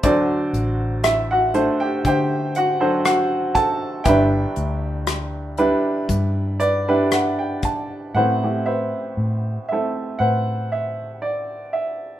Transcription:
0.03 0.42 D2 loud
0.03 4.01 D2 medium
0.03 4.02 D3 medium
0.03 1.43 F#3 medium
0.03 1.43 D4 medium
0.03 1.01 F#4 medium
0.03 1.42 A4 medium
0.03 1.43 C5 medium
0.03 1.07 D5 medium
0.03 kick medium
0.03 closed hi-hat medium
0.53 1.68 A1 medium
0.53 closed hi-hat medium
1.04 1.28 E4 medium
1.04 1.30 E5 medium
1.04 cross-stick medium
1.04 closed hi-hat medium
1.31 1.77 F#4 medium
1.31 1.82 F#5 medium
1.54 2.70 A3 medium
1.54 2.70 D4 medium
1.54 2.70 A4 medium
1.54 2.06 C5 medium
1.54 closed hi-hat soft
1.80 2.04 G4 medium
1.80 2.04 G5 medium
2.05 4.08 D3 medium
2.05 2.53 G4 medium
2.05 2.53 C5 medium
2.05 2.57 G5 loud
2.05 kick medium
2.05 closed hi-hat medium
2.55 3.03 F#4 medium
2.55 3.04 F#5 medium
2.55 closed hi-hat soft
2.80 3.96 F#3 medium
2.80 3.96 D4 medium
2.80 3.54 A4 medium
2.80 3.96 C5 medium
3.05 3.52 F#4 medium
3.05 3.57 F#5 medium
3.05 cross-stick medium
3.05 closed hi-hat medium
3.55 4.02 A4 medium
3.55 4.07 A5 medium
3.55 kick medium
3.55 closed hi-hat medium
4.04 4.44 G1 loud
4.04 8.12 G1 medium
4.04 8.12 G2 medium
4.04 5.47 G3 medium
4.04 5.47 D4 medium
4.04 5.47 E4 medium
4.04 7.08 G4 medium
4.04 4.07 B4 medium
4.04 7.08 E5 medium
4.04 7.07 G5 medium
4.04 kick medium
4.04 closed hi-hat medium
4.08 5.47 B4 medium
4.56 5.73 D2 medium
4.56 closed hi-hat medium
5.07 cross-stick medium
5.07 closed hi-hat medium
5.57 6.76 G3 medium
5.57 6.76 D4 medium
5.57 6.76 E4 medium
5.57 6.59 B4 medium
5.57 closed hi-hat soft
6.09 7.66 G2 medium
6.09 kick medium
6.09 closed hi-hat medium
6.60 6.87 B4 medium
6.60 8.19 D5 medium
6.60 closed hi-hat medium
6.88 8.06 G3 medium
6.88 8.06 D4 medium
6.88 8.06 E4 medium
6.88 8.06 B4 medium
7.11 7.36 F#5 medium
7.11 cross-stick medium
7.11 closed hi-hat medium
7.39 7.62 G5 medium
7.63 8.12 A5 medium
7.63 kick medium
7.63 closed hi-hat medium
8.14 12.19 A1 soft
8.14 8.93 A2 medium
8.14 12.19 A2 soft
8.14 8.39 A3 medium
8.14 8.40 C4 soft
8.14 8.40 E4 soft
8.14 8.66 B4 medium
8.14 8.65 C5 medium
8.14 8.68 F#5 medium
8.43 9.61 A3 medium
8.43 9.61 C4 soft
8.43 9.61 E4 soft
8.43 9.61 G4 medium
8.66 10.19 B4 medium
8.66 10.19 C5 medium
8.66 9.67 E5 medium
9.17 9.57 A2 medium
9.69 11.60 A3 medium
9.69 11.60 C4 medium
9.69 11.60 E4 medium
9.69 10.22 E5 medium
9.73 11.61 A4 medium
10.19 11.77 A2 medium
10.19 12.19 B4 medium
10.19 12.19 C5 medium
10.19 10.73 F#5 medium
10.72 11.25 E5 medium
11.22 11.76 D5 medium
11.73 12.19 E5 medium

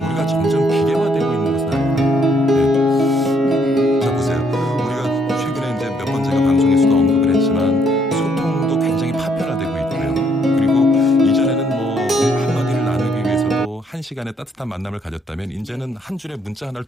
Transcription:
0.00 3.43 E3 medium
0.00 0.18 E4 medium
0.18 0.94 E4 medium
0.44 2.48 G#4 medium
0.69 1.19 B3 medium
0.95 1.45 E4 medium
1.20 1.76 B3 medium
1.46 2.22 E4 medium
1.72 1.96 C#3 medium
1.97 4.01 C#3 medium
2.22 2.98 E4 medium
2.48 3.75 G#4 medium
2.74 3.24 C#4 medium
2.99 3.50 E4 medium
3.25 4.07 C#4 medium
3.51 4.07 E4 medium
3.77 4.07 G#4 medium
4.01 6.06 B2 medium
4.27 5.03 D#4 medium
4.53 5.79 B4 medium
4.78 5.28 B3 medium
5.04 5.54 D#4 medium
5.29 6.11 B3 medium
5.55 6.12 D#4 medium
5.80 6.11 B4 medium
6.07 8.11 C#3 medium
6.31 7.07 C#4 medium
6.58 7.85 A4 medium
6.83 7.33 A3 medium
7.09 7.58 C#4 medium
7.34 8.16 A3 medium
7.60 8.16 C#4 medium
7.86 8.17 A4 medium
8.11 11.61 E3 medium
8.37 8.87 B3 medium
8.62 9.13 E4 medium
8.89 9.38 B3 medium
9.14 9.64 E4 medium
9.39 9.96 B3 medium
9.65 10.68 E4 medium
9.91 10.15 C#3 medium
10.16 12.21 C#3 medium
10.43 10.92 C#4 medium
10.68 11.18 E4 medium
10.94 11.44 C#4 medium
11.19 11.70 E4 medium
11.45 12.27 C#4 medium
11.71 12.27 E4 medium
11.97 12.09 F#4 medium
12.09 12.27 G#4 medium
12.21 13.66 B2 medium
12.48 12.98 B3 medium
12.73 13.23 D#4 medium
12.99 13.49 B3 medium
13.25 13.66 D#4 medium
13.50 13.66 B3 medium

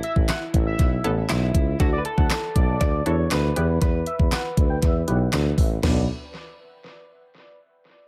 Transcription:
0.00 0.34 B3 medium
0.00 0.34 C#4 medium
0.00 0.34 E4 medium
0.00 1.29 E4 medium
0.00 0.34 A4 medium
0.00 0.13 E5 medium
0.00 closed hi-hat medium
0.16 0.26 A1 loud
0.16 kick medium
0.28 0.38 F#5 medium
0.28 snare loud
0.28 clap loud
0.28 closed hi-hat medium
0.54 0.74 A1 loud
0.54 kick medium
0.54 closed hi-hat medium
0.67 1.02 E5 medium
0.79 0.99 B1 medium
0.79 kick loud
0.79 closed hi-hat medium
1.04 1.24 A1 medium
1.04 1.48 B3 medium
1.04 1.49 C#4 medium
1.04 1.49 E4 medium
1.04 1.49 A4 medium
1.04 closed hi-hat medium
1.29 1.50 B1 medium
1.29 1.80 E4 medium
1.29 snare loud
1.29 clap loud
1.29 closed hi-hat medium
1.54 1.75 C#2 medium
1.54 kick medium
1.54 closed hi-hat medium
1.80 2.00 D2 loud
1.80 2.39 D4 medium
1.80 2.39 E4 medium
1.80 2.39 F#4 medium
1.80 1.99 F#4 loud
1.80 2.39 A4 medium
1.80 kick loud
1.80 closed hi-hat medium
1.93 2.02 D5 medium
1.98 2.05 B4 medium
2.05 2.81 A4 loud
2.05 closed hi-hat medium
2.18 2.28 D2 loud
2.18 2.27 F#5 medium
2.18 kick medium
2.30 snare loud
2.30 clap loud
2.30 closed hi-hat medium
2.55 2.76 B1 loud
2.55 3.03 D5 medium
2.55 kick medium
2.55 closed hi-hat medium
2.81 3.01 D2 loud
2.81 3.04 D5 loud
2.81 kick loud
2.81 closed hi-hat medium
3.06 3.26 E2 loud
3.06 3.50 D4 medium
3.06 3.50 E4 medium
3.06 3.50 F#4 medium
3.06 3.50 A4 medium
3.06 3.31 C#5 loud
3.06 closed hi-hat medium
3.31 3.51 D2 medium
3.31 3.81 B4 loud
3.31 snare loud
3.31 clap loud
3.31 closed hi-hat loud
3.56 3.77 E2 loud
3.56 4.37 B3 medium
3.56 4.37 E4 medium
3.56 4.37 G4 medium
3.56 4.37 B4 medium
3.56 closed hi-hat medium
3.82 4.02 E2 loud
3.82 5.29 B4 loud
3.82 kick loud
3.82 closed hi-hat medium
4.06 4.16 E5 medium
4.06 closed hi-hat medium
4.19 4.29 E2 medium
4.19 kick medium
4.32 4.41 F#5 medium
4.32 snare loud
4.32 clap loud
4.32 closed hi-hat medium
4.57 4.77 D2 loud
4.57 kick loud
4.57 closed hi-hat medium
4.70 4.79 G5 medium
4.82 5.03 E2 medium
4.82 5.00 E5 medium
4.82 kick loud
4.82 closed hi-hat medium
5.07 5.28 B1 medium
5.07 5.52 B3 medium
5.07 5.52 E4 medium
5.07 5.52 G4 medium
5.07 5.52 B4 medium
5.07 5.17 F#5 medium
5.07 closed hi-hat medium
5.33 5.53 D2 loud
5.33 snare loud
5.33 clap loud
5.33 closed hi-hat loud
5.58 5.78 A1 medium
5.58 5.67 E5 medium
5.58 kick loud
5.58 open hi-hat medium
5.83 6.07 B1 medium
5.83 6.07 B3 medium
5.83 6.07 D4 medium
5.83 6.07 F#4 medium
5.83 6.07 A4 medium
5.83 6.07 B4 medium
5.83 6.07 D5 medium
5.83 snare loud
5.83 floor tom loud
5.83 crash medium

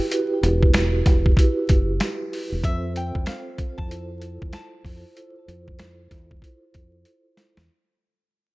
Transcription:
0.09 1.29 E4 medium
0.09 1.29 F#4 loud
0.09 1.30 G4 medium
0.09 1.30 B4 loud
0.09 closed hi-hat loud
0.43 1.02 E1 loud
0.43 closed hi-hat medium
0.63 kick loud
0.74 snare loud
0.74 closed hi-hat medium
1.06 1.35 E1 medium
1.06 kick loud
1.06 snare soft
1.06 closed hi-hat medium
1.26 kick loud
1.37 2.56 E4 loud
1.37 2.56 F#4 medium
1.37 2.57 G4 medium
1.37 2.57 B4 loud
1.37 kick loud
1.37 closed hi-hat loud
1.69 1.98 F#1 medium
1.69 kick loud
1.69 closed hi-hat medium
2.00 snare loud
2.00 closed hi-hat medium
2.33 open hi-hat medium
2.52 2.63 E1 medium
2.64 3.11 F2 loud
2.64 3.83 C4 loud
2.64 3.83 F4 medium
2.64 3.83 A4 loud
2.64 3.84 C5 loud
2.64 2.93 E5 loud
2.64 kick loud
2.64 closed hi-hat loud
2.96 3.25 G5 medium
2.96 closed hi-hat medium
3.15 3.26 E2 medium
3.15 kick loud
3.26 3.75 F5 medium
3.26 snare loud
3.26 snare medium
3.26 closed hi-hat medium
3.58 kick loud
3.58 closed hi-hat medium
3.78 4.37 F2 medium
3.78 4.06 A5 medium
3.78 kick loud
3.87 4.77 E4 loud
3.87 4.78 F4 medium
3.87 4.78 A4 medium
3.87 4.79 C5 loud
3.91 closed hi-hat loud
4.21 closed hi-hat medium
4.42 4.52 E2 medium
4.42 kick loud
4.53 4.82 A5 medium
4.53 snare loud
4.53 closed hi-hat medium
4.85 5.03 F2 medium
4.85 5.14 E4 medium
4.85 5.15 F4 medium
4.85 5.15 A4 medium
4.85 5.16 C5 medium
4.85 kick medium
4.85 open hi-hat soft
5.15 6.35 E4 loud
5.15 6.35 F4 medium
5.15 6.36 A4 medium
5.15 6.36 C5 loud
5.15 closed hi-hat loud
5.48 6.07 F2 loud
5.48 closed hi-hat medium
5.68 kick loud
5.79 snare loud
5.79 closed hi-hat medium
6.11 6.40 E2 medium
6.11 kick loud
6.11 snare soft
6.11 closed hi-hat medium
6.31 kick loud
6.42 7.61 E4 loud
6.42 7.62 F4 medium
6.42 7.62 A4 medium
6.42 7.62 C5 loud
6.42 kick loud
6.42 closed hi-hat loud
6.74 7.03 F2 medium
6.74 kick loud
6.74 closed hi-hat medium
7.05 closed hi-hat medium
7.37 snare loud
7.37 closed hi-hat medium
7.57 7.68 E2 medium
7.57 snare medium

